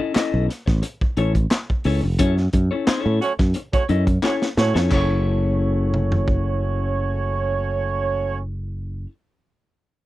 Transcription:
0.00 C#4 E4 A4 D#5
0.14 C#4 E4 A4 D#5, muted fingered electric bass stroke, snare, clap, closed hi-hat
0.34 B1
0.48 muted clean electric guitar stroke, snare, closed hi-hat
0.66 A1, muted clean electric guitar stroke, kick, snare
0.82 muted clean electric guitar stroke, closed hi-hat
1.01 kick
1.17 A1 C#4 E4 A4 C#5, closed hi-hat
1.35 muted clean electric guitar stroke, kick, closed hi-hat
1.51 muted clean electric guitar stroke, snare, clap, closed hi-hat
1.70 kick
1.84 C#2 C#4 E4 A4 C#5, open hi-hat
2.03 F1, muted clean electric guitar stroke
2.19 F#2 C#4 E4 A4 C#5, kick, closed hi-hat
2.37 muted clean electric guitar stroke, snare
2.53 F#2, muted clean electric guitar stroke, kick, closed hi-hat
2.71 C#4 E4 A4 C#5
2.87 C4 D#4 G#4 C5, muted fingered electric bass stroke, snare, clap, closed hi-hat
3.00 C#4 E4 A4 C#5
3.06 A2
3.21 A3 C#4 F#4 C#5, muted clean electric guitar stroke, closed hi-hat
3.39 F#2, muted clean electric guitar stroke, kick, snare
3.54 muted clean electric guitar stroke, closed hi-hat
3.73 A3 C#4 F#4 C#5, kick, closed hi-hat
3.89 F#2 C#4 E4 A4 D#5, closed hi-hat
4.07 muted clean electric guitar stroke, kick, closed hi-hat
4.22 A3 C#4 E4 F#4 A4 C#5, snare, clap
4.42 snare
4.57 A2 A3 C#4 F#4 C#5, muted clean electric guitar stroke, snare
4.74 F2 C#4 E4 A4 C#5, snare
4.89 F#1 A3 C#4 E4 F#4 A4 C#5, kick, clap, crash
4.94 C#5
5.94 mid tom
6.12 floor tom
6.28 kick

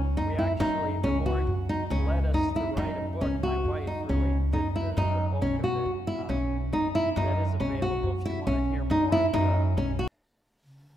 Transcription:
Already playing: C#2
0.17 F#2 D#4
0.39 E4
0.60 F#2 D#4
1.03 C#2 C#4
1.26 F#4
1.47 F#2
1.69 D#4
1.90 C#2 C#4
2.34 F#2 D#4
2.56 E4
2.77 F#2 D#4
3.21 C#2 C#4
3.43 F#4
3.64 F#2
3.87 D#4
4.09 C#2 C#4
4.53 F#2 D#4
4.76 E4
4.97 F#2 D#4
5.41 B1 C#4
5.64 F#4
5.86 F#2
6.07 E4
6.29 B1 C#4
6.72 F#2 D#4
6.95 E4
7.16 F#2 D#4
7.60 B1 C#4
7.82 F#4
8.03 F#2
8.25 E4
8.47 B1 C#4
8.90 F#2 D#4
9.12 E4
9.33 F#2 D#4
9.77 B1 C#4
9.99 F#4

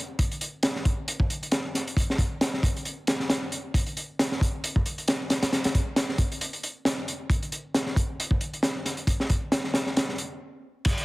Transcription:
0.19 kick, closed hi-hat
0.32 closed hi-hat
0.41 closed hi-hat
0.63 snare, closed hi-hat
0.76 snare
0.85 kick, closed hi-hat
1.08 closed hi-hat
1.20 kick
1.30 closed hi-hat
1.43 closed hi-hat
1.51 snare, closed hi-hat
1.75 snare, closed hi-hat
1.87 closed hi-hat
1.97 kick, closed hi-hat
2.10 snare
2.18 kick, closed hi-hat
2.41 snare, closed hi-hat
2.54 snare
2.63 kick, closed hi-hat
2.77 closed hi-hat
2.85 closed hi-hat
3.07 snare, closed hi-hat
3.20 snare
3.30 snare, closed hi-hat
3.52 closed hi-hat
3.74 kick, closed hi-hat
3.86 closed hi-hat
3.97 closed hi-hat
4.19 snare, closed hi-hat
4.32 snare
4.41 kick, closed hi-hat
4.64 closed hi-hat
4.76 kick
4.86 closed hi-hat
4.98 closed hi-hat
5.08 snare, closed hi-hat
5.30 snare, closed hi-hat
5.43 snare, closed hi-hat
5.52 snare, closed hi-hat
5.64 snare, closed hi-hat
5.75 kick, closed hi-hat
5.96 snare, closed hi-hat
6.09 snare
6.18 kick, closed hi-hat
6.32 closed hi-hat
6.41 closed hi-hat
6.53 closed hi-hat
6.63 closed hi-hat
6.85 snare, closed hi-hat
7.08 closed hi-hat
7.30 kick, closed hi-hat
7.43 closed hi-hat
7.52 closed hi-hat
7.74 snare, closed hi-hat
7.86 snare
7.96 kick, closed hi-hat
8.20 closed hi-hat
8.31 kick
8.41 closed hi-hat
8.54 closed hi-hat
8.63 snare, closed hi-hat
8.85 snare, closed hi-hat
8.97 closed hi-hat
9.07 kick, closed hi-hat
9.20 snare
9.30 kick, closed hi-hat
9.52 snare, closed hi-hat
9.64 snare
9.74 snare, closed hi-hat
9.87 snare
9.97 snare, closed hi-hat
10.09 snare
10.18 closed hi-hat
10.85 kick, closed hi-hat, crash
10.98 closed hi-hat

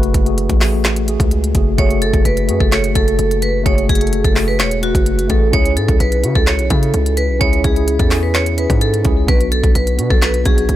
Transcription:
Already playing: F#1 A3 F#4 G#4 B4
0.03 closed hi-hat
0.14 F#1, kick, closed hi-hat
0.25 A3 F#4 G#4, closed hi-hat
0.38 closed hi-hat
0.50 A1, kick, closed hi-hat
0.60 A3 F#4 G#4, snare, clap, open hi-hat
0.85 snare, clap, closed hi-hat
0.96 closed hi-hat
1.06 A3 F#4 G#4, closed hi-hat
1.20 C#2, kick, closed hi-hat
1.31 closed hi-hat
1.44 closed hi-hat
1.54 F#1 A3 F#4 G#4, kick, closed hi-hat
1.77 F#1 A3 F#4 G#4 C#5, kick, closed hi-hat
1.91 closed hi-hat
2.02 A4, closed hi-hat
2.14 F#1, kick, closed hi-hat
2.25 F#1 B4, closed hi-hat
2.37 closed hi-hat
2.47 F#2 A3 F#4 G#4, closed hi-hat
2.60 F#1 A4, kick
2.72 C#5, snare, clap, closed hi-hat
2.84 closed hi-hat
2.94 F#1 A3 F#4 A4, kick, closed hi-hat
3.08 closed hi-hat
3.19 F#1, closed hi-hat
3.31 closed hi-hat
3.42 B4, closed hi-hat
3.64 F#1 A3 F#4 G#4 C#5, kick, closed hi-hat
3.78 closed hi-hat
3.89 F#1 G#4, kick, closed hi-hat
3.95 A3, closed hi-hat
4.01 F#4 A4, closed hi-hat
4.07 closed hi-hat
4.13 closed hi-hat
4.24 F#1 A4, kick, closed hi-hat
4.34 A3 F#4 G#4, snare, clap, open hi-hat
4.48 B4
4.60 E1 C#5, snare, clap, closed hi-hat
4.71 closed hi-hat
4.81 A3 F#4 B4, closed hi-hat
4.95 F#1, kick, closed hi-hat
5.06 closed hi-hat
5.19 closed hi-hat
5.28 A1 A3 F#4 G#4 A4, kick, closed hi-hat
5.51 C#2 C#4 E4 G#4 C#5, kick, closed hi-hat
5.65 closed hi-hat
5.77 G#2 A4, closed hi-hat
5.88 C#2, kick, closed hi-hat
6.00 B1 B4, closed hi-hat
6.12 closed hi-hat
6.22 C#3 C#4 E4 F#4, closed hi-hat
6.35 C#2 A4, kick
6.47 C#5, snare, clap, closed hi-hat
6.59 B1, closed hi-hat
6.70 C#3 C#4 E4 A4, kick, closed hi-hat
6.83 closed hi-hat
6.94 C#2, closed hi-hat
7.06 closed hi-hat
7.17 B4, closed hi-hat
7.29 B1
7.39 C#2 C#4 E4 G#4 C#5, kick, closed hi-hat
7.53 closed hi-hat
7.64 C#2 G#4, kick, closed hi-hat
7.75 C#4 E4 G#4, closed hi-hat
7.88 closed hi-hat
7.99 E2 A4, kick, closed hi-hat
8.09 C#4 E4 G#4, snare, clap, open hi-hat
8.23 B4
8.34 C#5, snare, clap, closed hi-hat
8.46 closed hi-hat
8.57 C#4 E4 G#4 B4, closed hi-hat
8.70 G#2, kick, closed hi-hat
8.81 A4, closed hi-hat
8.94 closed hi-hat
9.03 C#2 C#4 E4 G#4, kick, closed hi-hat
9.27 B1 B3 D4 F#4 B4, kick, closed hi-hat
9.41 closed hi-hat
9.52 A4, closed hi-hat
9.64 B1, kick, closed hi-hat
9.75 B1 B4, closed hi-hat
9.87 closed hi-hat
9.96 B2 B3 D4 F#4, closed hi-hat
10.10 B1 A4, kick
10.22 B4, snare, clap, closed hi-hat
10.34 closed hi-hat
10.44 B1 B3 D4 F#4 G#4, kick, closed hi-hat
10.58 closed hi-hat
10.69 B1, closed hi-hat

